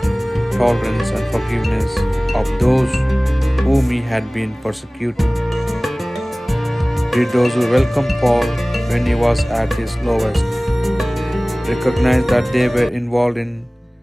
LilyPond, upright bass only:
\new Staff \with { instrumentName = "Upright bass" } { \clef bass \time 4/4 \key bes \major \tempo 4 = 93 bes,,8 bes,,2~ bes,,8 f,,4 | c,8 c,4. r2 | bes,,4 r4 bes,,4 r4 | bes,,8 bes,,2.~ bes,,8 |
bes,,8 bes,,2~ bes,,8 f,,4 | }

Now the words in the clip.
tolerance, and forgiveness of those whom he had been persecuting. Did those who welcomed Paul when he was at his lowest recognize that they were involved in